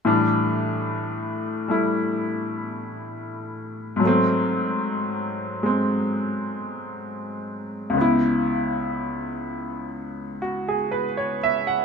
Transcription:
X:1
M:4/4
L:1/16
Q:"Swing" 1/4=61
K:A
V:1 name="Upright piano"
z16 | z16 | z8 z2 F G B c e f |]
V:2 name="Upright piano" clef=bass
[A,,E,=G,D]6 [G,A,E]8- [G,A,E]2 | [G,,F,A,^B,]6 [G,B,]8- [G,B,]2 | [C,,C,B,E]16 |]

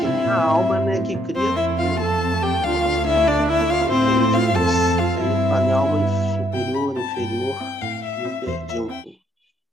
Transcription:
X:1
M:6/8
L:1/16
Q:3/8=93
K:Dm
V:1 name="Violin"
e6 z6 | c2 e2 f2 a4 g2 | f4 e2 d2 e2 f2 | [K:C] c4 f2 a4 f2 |
e8- e2 z2 | z4 E2 z4 E2 | z4 E2 z4 E2 |]
V:2 name="Viola"
E6 z6 | C2 E2 F2 A4 G2 | F4 E2 D2 E2 F2 | [K:C] C4 F2 A4 F2 |
E8- E2 z2 | z4 C2 z4 C2 | z4 C2 z4 C2 |]
V:3 name="Violin"
C8- C2 z2 | C A, C A, C A, C A, C A, C A, | D A, D A, D A, D A, D A, D A, | [K:C] C6 C6 |
C6 B,4 z2 | g2 b2 a2 g6 | f2 e4 c2 e2 g2 |]
V:4 name="Cello" clef=bass
C,2 B,,2 A,,2 G,,2 A,,2 B,,2 | F,,12 | D,,12 | [K:C] A,,6 F,,6 |
G,,6 G,,4 z2 | C,6 G,,6 | A,,6 E,,6 |]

